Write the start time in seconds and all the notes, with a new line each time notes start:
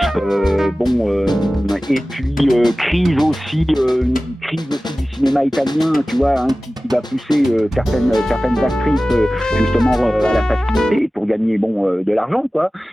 0.01 D2, kick, snare, hi-hat pedal
0.07 D#5
0.16 C5
0.25 B4
0.30 snare
0.38 A#4
0.44 D#2, brush sweep, kick, snare
0.49 A4
0.58 D#4
0.85 D2, kick, snare, hi-hat pedal
1.26 A#1 E3 A#3 C4 D4 A4, snare
1.41 snare
1.54 kick
1.68 snare, hi-hat pedal
1.82 snare
1.96 high tom
2.09 snare
2.23 kick
2.37 high tom
2.49 hi-hat pedal, high tom
2.64 snare
2.78 snare
2.92 kick
3.05 floor tom
3.19 snare
3.32 snare, hi-hat pedal
3.46 snare
3.60 kick
3.74 snare
3.88 snare
4.01 kick
4.15 hi-hat pedal, high tom
4.57 snare
4.71 snare
4.85 snare
4.97 kick, hi-hat pedal
5.12 snare
5.25 snare
5.53 snare
5.66 snare
5.80 snare, hi-hat pedal
5.94 high tom
6.07 snare
6.22 kick
6.36 snare
6.49 mid tom
6.62 hi-hat pedal
6.76 mid tom
6.90 mid tom
7.03 snare
7.17 snare
7.30 snare
7.44 floor tom, hi-hat pedal
7.58 floor tom
7.71 C2, floor tom
7.85 G1 G3 B3 D4 F#4 A4, brush sweep, kick, snare, crash
8.12 A4, snare, ride
8.26 A1, hi-hat pedal
8.54 G3 B3 D4 F#4 G4 A4, snare
8.68 B1 A4, brush sweep, kick, snare
8.96 B4, snare
9.09 G1, kick, snare, hi-hat pedal
9.38 C5, snare
9.50 F#1 F#3 A3 C4 E4 A4, brush sweep, kick, snare
9.66 snare
9.79 A4, snare
9.92 A1, kick, snare, hi-hat pedal
9.96 F#4
10.19 F#3 A3 B3 D#4 F#4 A4, snare
10.33 B1, brush sweep, snare
10.63 A4
10.74 D#2 F#3 A3 B3 D#4 A4 B4, kick, snare, hi-hat pedal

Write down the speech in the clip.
bon, et puis crise aussi, une crise aussi du cinéma italien, tu vois, hein, qui, qui va pousser certaines certaines actrices justement à la facilité pour gagner bon euh, de l'argent quoi